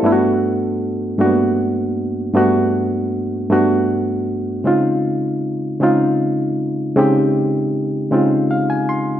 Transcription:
<<
  \new Staff \with { instrumentName = "Reed electric piano" } { \time 6/8 \key g \dorian \tempo 4. = 52 a'16 r2 r8. | r2. | r2. | r2 f''16 aes''16 c'''8 | }
  \new Staff \with { instrumentName = "Reed electric piano" } { \time 6/8 \key g \dorian <g, a b d' e' fis'>4 r8 <g, a bes b d' fis'>4 r8 | <g, a b d' fis'>4 r8 <g, a b d' fis'>4 r8 | <des aes c' ees' f'>4 r8 <des aes c' ees' f'>4 r8 | <des aes c' ees' g'>4 r8 <des aes c' ees' f'>4 r8 | }
>>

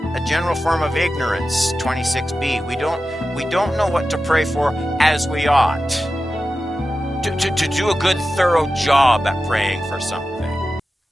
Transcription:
<<
  \new Staff \with { instrumentName = "Violin section" } { \time 4/4 \key a \mixolydian \tempo 4 = 67 a''8 g''8 b''8 a''8 g''8 fis''8 e''4 | cis''4 fis''4 e''8 e''8 fis''8 g''8~ | g''8 a''8. g''8. a''4. b''8 | }
  \new Staff \with { instrumentName = "Grand piano" } { \time 4/4 \key a \mixolydian e16 b16 g'16 b'16 g'16 b'16 b16 g'16 b16 b'16 g'16 b'16 g'16 b'16 b16 g'16 | e16 b16 cis'16 e'16 a'16 e'16 b16 cis'16 b16 b'16 cis'16 e'16 a'16 e'16 b16 cis'16 | fis16 d'8 a'16 d''16 a'16 d'16 fis'16 d'16 fis''16 fis'16 a'16 d''16 a'16 d'16 fis'16 | }
  \new Staff \with { instrumentName = "Analog synth pad" } { \time 4/4 \key a \mixolydian << { <e g' b'>1 | <b cis'>1 | d'2 e'2 | } \\ { e'1 | a1 | fis1 | } >> }
  \new Staff \with { instrumentName = "Fingered electric bass" } { \clef bass \time 4/4 \key a \mixolydian e,,8. e,,8. e,,8 e,,4. b,,8 | e,,8. e,,8. e,,8 e,,4. cis,8 | fis,,8. fis,,8. fis,,8 fis,,4. e,,8 | }
>>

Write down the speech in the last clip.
a general form of ignorance 26b we don't we don't know what to pray for as we ought to, to, to do a good, thorough job at praying for something.